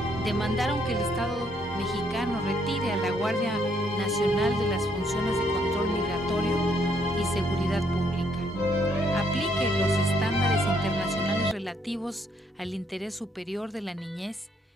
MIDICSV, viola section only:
0, 0, Header, 1, 2, 480
1, 0, Start_track
1, 0, Key_signature, -4, "minor"
1, 0, Tempo, 914634
1, 718, Time_signature, 4, 2, 24, 8
1, 2158, Tempo, 883652
1, 6178, End_track
2, 0, Start_track
2, 0, Title_t, "Viola section"
2, 0, Program_c, 0, 48
2, 0, Note_on_c, 0, 64, 54
2, 221, Note_on_c, 0, 72, 66
2, 228, Note_off_c, 0, 64, 0
2, 706, Note_on_c, 0, 70, 62
2, 710, Note_off_c, 0, 72, 0
2, 949, Note_on_c, 0, 68, 61
2, 950, Note_off_c, 0, 70, 0
2, 1198, Note_off_c, 0, 68, 0
2, 1200, Note_on_c, 0, 70, 69
2, 1677, Note_on_c, 0, 68, 75
2, 1681, Note_off_c, 0, 70, 0
2, 2619, Note_off_c, 0, 68, 0
2, 2640, Note_on_c, 0, 67, 68
2, 3112, Note_off_c, 0, 67, 0
2, 3124, Note_on_c, 0, 65, 60
2, 3359, Note_on_c, 0, 63, 63
2, 3362, Note_off_c, 0, 65, 0
2, 3594, Note_on_c, 0, 65, 72
2, 3598, Note_off_c, 0, 63, 0
2, 4566, Note_off_c, 0, 65, 0
2, 4579, Note_on_c, 0, 64, 73
2, 5033, Note_off_c, 0, 64, 0
2, 5049, Note_on_c, 0, 67, 67
2, 5276, Note_off_c, 0, 67, 0
2, 5282, Note_on_c, 0, 67, 70
2, 5515, Note_off_c, 0, 67, 0
2, 5516, Note_on_c, 0, 64, 69
2, 5997, Note_on_c, 0, 60, 68
2, 5999, Note_off_c, 0, 64, 0
2, 6178, Note_off_c, 0, 60, 0
2, 6178, End_track
0, 0, End_of_file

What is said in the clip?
demandaron que el Estado mexicano retire a la Guardia Nacional de las funciones de control migratorio y seguridad pública aplique los estándares internacionales relativos al interés superior de la niñez